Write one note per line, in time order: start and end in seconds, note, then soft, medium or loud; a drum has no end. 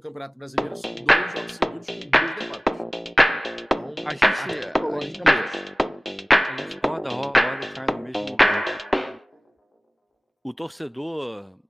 0.58 0.68 A#1 loud
0.58 kick loud
0.58 closed hi-hat medium
0.71 0.81 A#1 loud
0.84 1.04 A#1 loud
0.84 open hi-hat loud
0.97 closed hi-hat medium
1.10 1.30 A#1 medium
1.10 kick loud
1.10 clap loud
1.10 closed hi-hat medium
1.36 1.56 A#1 medium
1.36 open hi-hat medium
1.49 closed hi-hat medium
1.62 1.83 A#1 medium
1.62 kick loud
1.62 closed hi-hat medium
1.88 2.09 A#1 medium
1.88 open hi-hat loud
2.01 closed hi-hat medium
2.14 2.25 A#1 loud
2.14 kick loud
2.14 clap loud
2.14 closed hi-hat medium
2.28 closed hi-hat soft
2.40 2.61 A#1 medium
2.40 open hi-hat loud
2.54 closed hi-hat medium
2.67 2.77 A#1 medium
2.67 kick loud
2.67 closed hi-hat medium
2.80 2.90 A#1 loud
2.93 3.13 A#1 loud
2.93 open hi-hat loud
3.06 closed hi-hat medium
3.19 3.39 A#1 medium
3.19 kick loud
3.19 clap loud
3.19 closed hi-hat medium
3.45 3.65 A#1 medium
3.45 open hi-hat medium
3.58 closed hi-hat soft
3.71 3.91 A#1 medium
3.71 kick loud
3.71 closed hi-hat medium
3.97 4.17 A#1 medium
3.97 open hi-hat loud
4.10 closed hi-hat medium
4.23 4.33 A#1 loud
4.23 kick loud
4.23 clap loud
4.23 closed hi-hat medium
4.36 closed hi-hat soft
4.49 4.69 A#1 medium
4.49 open hi-hat medium
4.62 closed hi-hat medium
4.75 4.85 G1 loud
4.75 kick loud
4.75 closed hi-hat medium
4.88 4.98 G1 loud
5.01 5.22 G1 medium
5.01 open hi-hat loud
5.14 closed hi-hat medium
5.27 5.48 G1 loud
5.27 kick loud
5.27 clap loud
5.27 closed hi-hat medium
5.54 5.74 G1 medium
5.54 open hi-hat medium
5.67 closed hi-hat medium
5.80 6.00 G1 medium
5.80 kick loud
5.80 closed hi-hat medium
6.06 6.26 G1 medium
6.06 open hi-hat loud
6.19 closed hi-hat medium
6.32 6.42 G1 loud
6.32 kick loud
6.32 clap loud
6.32 closed hi-hat medium
6.45 closed hi-hat soft
6.58 6.78 G1 loud
6.58 open hi-hat medium
6.71 closed hi-hat medium
6.84 6.94 G#1 loud
6.84 kick loud
6.84 closed hi-hat medium
6.97 7.07 G#1 loud
7.10 7.30 G#1 medium
7.10 open hi-hat loud
7.23 closed hi-hat medium
7.36 7.56 G#1 medium
7.36 kick loud
7.36 clap loud
7.36 closed hi-hat medium
7.62 7.83 G#1 medium
7.62 open hi-hat medium
7.75 closed hi-hat soft
7.88 8.09 G#1 medium
7.88 kick loud
7.88 closed hi-hat medium
8.14 8.35 G#2 loud
8.14 open hi-hat loud
8.27 closed hi-hat medium
8.41 8.61 G#2 medium
8.41 kick loud
8.41 clap loud
8.41 closed hi-hat medium
8.54 closed hi-hat soft
8.67 8.77 G#1 loud
8.67 open hi-hat medium
8.80 closed hi-hat medium
8.93 9.17 A#1 loud
8.93 kick loud
8.93 snare loud